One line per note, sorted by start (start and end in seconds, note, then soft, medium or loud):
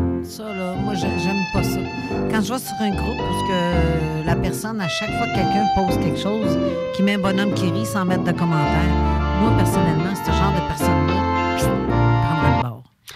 0.00 0.16 F2 medium
0.00 0.16 C3 medium
0.00 0.16 F3 medium
0.00 0.16 A3 medium
0.00 0.16 F4 medium
0.47 0.73 F5 medium
0.74 0.98 C2 medium
0.74 0.98 C3 medium
0.74 0.98 F3 soft
0.74 0.98 A3 soft
0.74 0.98 F4 soft
0.74 1.04 G5 medium
1.01 1.25 F2 medium
1.01 1.25 C3 medium
1.01 1.25 F3 medium
1.01 1.25 A3 medium
1.01 1.25 F4 medium
1.01 1.59 A5 loud
1.55 1.79 C2 medium
1.55 1.80 C2 medium
1.55 1.79 C3 medium
1.55 1.79 F3 medium
1.55 1.79 A3 medium
1.55 1.79 F4 medium
1.55 1.86 F5 medium
1.84 2.10 F1 soft
1.84 2.12 A5 medium
1.90 1.97 E2 soft
1.97 2.04 F2 medium
2.04 2.11 F#2 medium
2.10 2.34 G1 medium
2.10 2.33 G2 medium
2.10 2.33 D3 medium
2.10 2.33 G3 medium
2.10 2.33 B3 medium
2.10 2.34 F4 medium
2.65 2.94 G5 medium
2.91 3.14 D2 medium
2.91 3.15 D2 medium
2.91 3.14 D3 medium
2.91 3.15 G3 soft
2.91 3.14 B3 soft
2.91 3.15 F4 soft
2.91 3.20 A5 medium
3.18 3.41 G1 medium
3.18 3.42 G1 medium
3.18 3.42 G2 medium
3.18 3.42 D3 medium
3.18 3.42 G3 medium
3.18 3.42 B3 medium
3.18 3.42 F4 medium
3.18 3.75 B5 loud
3.72 3.95 D2 medium
3.72 3.96 D2 medium
3.72 3.95 D3 medium
3.72 3.95 G3 medium
3.72 3.96 B3 medium
3.72 3.96 F4 medium
3.72 4.01 F5 medium
4.00 4.27 A5 medium
4.27 4.50 C2 medium
4.27 4.50 C3 medium
4.27 4.50 G3 medium
4.27 4.50 A#3 medium
4.27 4.50 F4 medium
4.81 5.09 E5 medium
5.08 5.30 G1 medium
5.08 5.31 G1 medium
5.08 5.30 G2 medium
5.08 5.30 C3 soft
5.08 5.30 G3 soft
5.08 5.30 A#3 soft
5.08 5.30 F4 medium
5.08 5.36 F5 loud
5.34 5.57 C2 medium
5.34 5.58 C2 medium
5.34 5.57 C3 medium
5.34 5.57 G3 medium
5.34 5.57 A#3 medium
5.34 5.57 E4 medium
5.34 5.89 G5 loud
5.88 6.12 G1 medium
5.88 6.11 G2 medium
5.88 6.11 C3 medium
5.88 6.11 G3 medium
5.88 6.12 A#3 medium
5.88 6.12 E4 medium
5.88 6.43 C5 medium
6.42 6.66 F2 medium
6.42 6.66 C3 medium
6.42 6.66 F3 medium
6.42 6.66 A3 medium
6.42 6.66 E4 medium
6.42 6.72 D5 medium
6.70 7.23 C5 medium
7.24 7.48 C2 soft
7.24 7.48 C3 medium
7.24 7.48 F3 soft
7.24 7.48 A3 soft
7.24 7.48 E4 soft
7.24 7.53 C5 medium
7.51 7.75 A1 medium
7.51 7.75 A2 medium
7.51 7.75 C#3 medium
7.51 7.75 G3 medium
7.51 7.75 A3 medium
7.51 7.75 E4 medium
7.51 8.35 C#5 medium
8.07 8.31 E1 medium
8.07 8.31 E2 medium
8.07 8.31 C#3 medium
8.07 8.31 G3 medium
8.07 8.31 A3 medium
8.07 8.31 E4 medium
8.36 8.49 A4 medium
8.36 8.49 A5 medium
8.49 9.00 F4 medium
8.49 9.18 A4 medium
8.49 9.17 D5 medium
8.49 9.01 F5 loud
8.62 9.41 D2 loud
8.62 9.42 D2 medium
8.62 8.63 D3 medium
8.62 9.42 D3 medium
8.62 9.41 F3 medium
8.62 9.42 A3 medium
8.66 9.43 F4 medium
9.05 9.18 E4 medium
9.05 9.17 E5 loud
9.18 9.69 D4 medium
9.18 9.70 F4 medium
9.18 9.70 A4 medium
9.18 9.69 D5 loud
9.45 9.68 A1 medium
9.45 9.68 A1 loud
9.45 9.68 A2 medium
9.45 9.68 D3 medium
9.45 9.68 F3 medium
9.45 9.68 A3 medium
9.45 9.68 F4 medium
9.72 9.95 G1 medium
9.72 9.95 G1 loud
9.72 9.95 G2 medium
9.72 9.95 D3 medium
9.72 9.95 A3 medium
9.72 9.95 A#3 medium
9.72 9.85 D4 medium
9.72 9.95 G4 medium
9.72 10.77 A4 medium
9.72 10.77 A#4 medium
9.72 9.84 D5 loud
9.98 10.11 F4 medium
9.98 10.11 F5 medium
10.25 10.50 D2 medium
10.25 10.50 D2 loud
10.25 10.49 D3 medium
10.25 10.49 A3 medium
10.25 10.50 A#3 medium
10.25 10.51 E4 medium
10.25 10.50 G4 medium
10.25 10.54 E5 loud
10.53 10.66 D4 medium
10.53 10.66 D5 loud
10.79 11.57 F2 loud
10.79 11.57 F2 medium
10.79 11.56 D#3 medium
10.79 11.57 F3 medium
10.79 11.57 A3 medium
10.79 11.58 C4 medium
10.79 10.92 F4 medium
10.79 11.58 F4 medium
10.79 11.85 A4 medium
10.79 11.60 C5 medium
10.79 10.93 F5 loud
11.08 11.20 A4 medium
11.08 11.20 A5 loud
11.34 11.59 F4 loud
11.34 11.60 F5 loud
11.59 11.84 C2 medium
11.59 11.84 C2 loud
11.59 11.84 C3 medium
11.59 11.84 D#3 medium
11.59 11.84 A3 medium
11.59 11.72 C4 medium
11.59 11.84 C4 medium
11.59 11.84 F4 medium
11.59 11.74 C5 loud
11.86 12.11 A#1 loud
11.86 12.11 A#2 medium
11.86 12.10 D3 medium
11.86 12.11 F3 medium
11.86 12.62 A#3 medium
11.86 12.11 A#3 medium
11.86 12.11 F4 medium
11.86 12.62 A#4 loud
11.91 12.62 D4 medium
11.91 12.62 F4 medium
12.41 12.62 F1 medium
12.41 12.62 F1 loud
12.41 12.62 F2 medium
12.41 12.62 D3 medium
12.41 12.62 F3 medium
12.41 12.62 A#3 medium
12.41 12.62 F4 medium